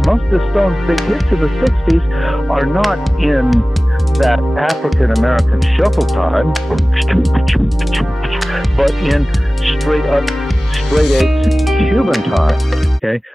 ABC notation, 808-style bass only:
X:1
M:4/4
L:1/16
Q:1/4=129
K:Cm
V:1 name="808-style bass" clef=bass
G,,,2 G,,,8 G,,,3 F,,, G,,,2 | A,,,8- A,,,2 A,,,4 A,,,2 | C,,2 C,,4- C,, z3 C,,4 C,,2 | C,,8- C,,2 C,,4 C,,2 |
G,,,2 G,,,8 G,,,3 F,,, G,,,2 | A,,,8- A,,,2 A,,,4 A,,,2 | C,,2 C,,4- C,, z3 C,,4 C,,2 |]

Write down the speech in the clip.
most of the Stones' big hits in the 60s are not in that African American shuffle time, but in straight up, straight eights Cuban time. Okay,